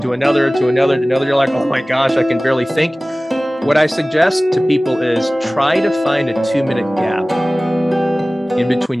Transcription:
0.00 0.48 A2 medium
0.25 0.54 E4 medium
0.54 1.15 F#4 soft
0.83 1.39 E3 medium
1.16 2.09 E4 medium
1.47 3.29 C4 medium
1.76 2.31 A2 medium
2.09 2.39 E4 medium
2.39 3.00 E4 medium
2.69 3.24 E3 medium
3.01 3.91 E4 medium
3.30 3.57 C4 medium
3.62 4.16 A2 medium
3.91 4.21 E4 medium
4.22 4.83 F#4 soft
4.52 5.07 E3 medium
4.85 5.75 E4 medium
5.16 7.25 C4 medium
5.44 5.99 A2 medium
5.75 6.06 E4 medium
6.06 7.30 E4 medium
6.36 6.66 A2 medium
6.67 6.97 G2 medium
6.97 7.27 F#2 medium
7.29 7.83 E2 medium
7.29 8.19 E3 medium
7.29 8.80 G3 medium
7.29 7.59 B3 medium
7.29 7.91 G4 medium
7.59 8.49 B3 medium
7.91 8.86 G4 medium
8.19 8.74 E3 medium
8.50 8.86 B3 medium
8.81 8.86 G3 medium

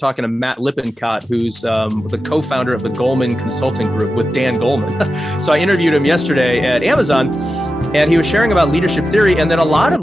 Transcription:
0.50 5.69 G2 medium
0.50 5.70 D3 medium
0.50 5.70 B3 medium
0.50 5.69 F#4 medium
0.50 5.69 A4 medium
0.50 shaker soft
0.70 shaker soft
0.86 shaker medium
1.05 shaker soft
1.21 shaker soft
1.40 shaker soft
1.56 shaker medium
1.75 shaker soft
1.90 shaker soft
2.09 shaker soft
2.25 shaker medium
2.44 shaker soft
2.60 shaker soft
2.79 shaker soft
2.95 shaker medium
3.14 shaker soft
3.30 shaker soft
3.49 shaker soft
3.65 shaker medium
3.84 shaker soft
4.00 shaker soft
4.19 shaker soft
4.35 shaker medium
4.54 shaker soft
4.70 shaker soft
4.89 shaker soft
5.04 shaker medium
5.23 shaker soft
5.39 shaker soft
5.58 shaker soft
5.72 9.96 D2 medium
5.72 9.96 D3 medium
5.72 9.96 F3 medium
5.72 9.96 C4 medium
5.72 9.96 E4 medium
5.72 8.49 G4 medium
5.72 shaker medium
5.93 shaker soft
6.06 7.08 F3 medium
6.06 7.08 C4 medium
6.06 7.09 D4 medium
6.06 7.09 E4 medium
6.06 7.09 G4 loud
6.06 shaker soft
6.28 shaker soft
6.44 shaker medium
6.61 high conga soft
6.61 shaker soft
6.79 shaker soft
6.95 high conga medium
6.95 low conga medium
6.95 shaker soft
7.10 8.82 F3 medium
7.10 8.83 C4 medium
7.10 8.83 D4 medium
7.10 8.83 E4 medium
7.10 8.84 G4 medium
7.10 high conga medium
7.10 shaker medium
7.33 shaker soft
7.49 shaker soft
7.68 shaker soft
7.81 low conga medium
7.81 shaker medium
8.03 shaker soft
8.16 high conga medium
8.16 shaker soft
8.38 shaker soft
8.52 9.96 A4 medium
8.52 shaker medium
8.72 shaker soft
8.85 9.87 F3 medium
8.85 9.87 C4 medium
8.85 9.88 D4 medium
8.85 9.88 E4 medium
8.85 9.89 G4 loud
8.85 shaker soft
9.07 shaker soft
9.23 shaker medium
9.41 high conga soft
9.41 shaker soft
9.58 shaker soft
9.75 high conga medium
9.75 low conga medium
9.75 shaker soft
9.89 9.96 F3 medium
9.89 9.96 C4 medium
9.89 9.96 D4 medium
9.89 9.96 E4 medium
9.89 9.96 G4 medium
9.89 shaker medium

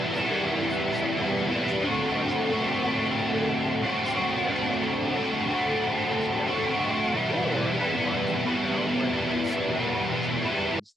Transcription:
0.00 0.18 E2 medium
0.00 0.18 B2 medium
0.00 0.20 E3 medium
0.00 0.19 G3 medium
0.00 0.18 B3 medium
0.00 0.17 E4 medium
0.18 1.16 E3 medium
0.18 1.17 G3 medium
0.18 1.18 B3 medium
0.18 1.19 E4 medium
1.17 1.52 E3 medium
1.17 1.51 G3 medium
1.17 1.50 B3 medium
1.17 1.48 E4 medium
1.49 1.83 E3 medium
1.49 1.83 G3 medium
1.49 1.82 B3 medium
1.49 1.81 E4 medium
1.83 2.49 D3 loud
1.83 2.50 A3 medium
1.83 2.51 C4 loud
1.83 2.52 F#4 loud
2.49 3.82 D3 medium
2.49 2.86 A3 medium
2.49 2.85 C4 medium
2.49 2.83 F#4 medium
2.83 3.83 A3 medium
2.83 3.84 C4 medium
2.83 3.85 F#4 medium
3.83 4.47 D3 medium
3.83 4.18 A3 medium
3.83 4.17 C4 medium
3.83 4.15 F#4 medium
4.16 4.49 A3 medium
4.16 4.49 C4 medium
4.16 4.51 F#4 medium
4.48 5.13 D3 loud
4.48 5.14 A3 loud
4.48 5.16 C4 loud
4.48 5.16 F#4 loud
5.14 5.81 D3 medium
5.14 5.50 A3 medium
5.14 5.49 C4 medium
5.14 5.47 F#4 medium
5.48 6.46 A3 medium
5.48 6.48 C4 medium
5.48 6.48 F#4 medium
6.46 7.11 D3 medium
6.46 6.82 A3 medium
6.46 6.81 C4 medium
6.46 6.79 F#4 medium
6.80 7.13 A3 medium
6.80 7.12 C4 medium
6.80 7.11 F#4 medium
7.13 8.43 E2 loud
7.13 7.79 B2 loud
7.13 7.49 E3 loud
7.13 7.48 G3 loud
7.13 7.47 B3 loud
7.13 7.45 E4 loud
7.46 7.78 E3 medium
7.46 7.79 G3 medium
7.46 7.80 B3 medium
7.46 7.81 E4 medium
7.78 8.44 E3 medium
7.78 8.45 G3 medium
7.78 8.46 B3 medium
7.78 8.46 E4 medium
8.44 9.43 E2 loud
8.44 9.44 B2 loud
8.44 9.10 E3 medium
8.44 9.12 G3 loud
8.44 9.13 B3 loud
8.44 9.14 E4 loud
9.11 9.77 E3 medium
9.11 9.77 G3 medium
9.11 9.79 B3 medium
9.11 9.78 E4 medium
9.76 10.43 E2 loud
9.76 10.43 B2 loud
9.76 10.11 E3 loud
9.76 10.10 G3 loud
9.76 10.10 B3 loud
9.76 10.08 E4 loud
10.09 10.41 E3 medium
10.09 10.42 G3 medium
10.09 10.44 B3 medium
10.09 10.44 E4 medium
10.42 10.80 E3 medium
10.42 10.80 G3 medium
10.42 10.80 B3 medium
10.42 10.80 E4 medium

